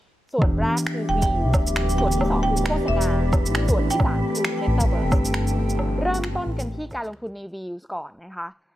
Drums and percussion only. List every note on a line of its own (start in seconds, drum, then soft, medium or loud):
0.42 kick loud
0.42 low woodblock soft
0.78 shaker medium
0.87 finger snap loud
1.22 kick medium
1.22 shaker medium
1.54 kick loud
1.54 low woodblock medium
1.54 shaker soft
1.67 shaker medium
1.76 finger snap medium
1.90 shaker soft
2.12 shaker medium
2.21 low woodblock soft
2.57 shaker medium
2.66 finger snap loud
3.01 shaker medium
3.33 kick loud
3.33 low woodblock medium
3.33 shaker soft
3.46 shaker medium
3.55 finger snap loud
3.69 kick loud
3.69 shaker soft
3.91 shaker medium
4.00 kick loud
4.00 low woodblock soft
4.36 shaker medium
4.44 finger snap loud
4.80 kick medium
4.80 shaker medium
5.12 kick loud
5.12 low woodblock medium
5.12 shaker soft
5.25 shaker medium
5.34 finger snap loud
5.48 shaker soft
5.70 shaker medium
5.79 low woodblock soft
6.15 shaker medium
6.24 finger snap loud
6.60 shaker medium
6.91 kick loud
6.91 low woodblock medium
6.91 shaker soft
7.04 shaker medium
7.13 finger snap loud
7.27 kick loud
7.27 shaker soft
7.49 shaker medium